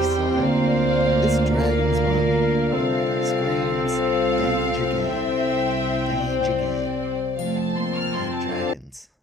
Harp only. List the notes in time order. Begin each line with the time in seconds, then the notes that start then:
Already playing: E3 G3 G4 C5
0.05 C4
0.43 D3
0.81 A#3
1.19 D4
1.56 A#4
1.94 F4
2.33 A#3
2.72 C3
3.11 C4
3.50 F4
3.89 C5
4.30 F4
4.69 C4
5.07 C3
5.46 C4
5.85 E4
6.22 C5
6.61 G4
7.00 C4
7.38 F3
7.77 C4
8.15 F4
8.52 C5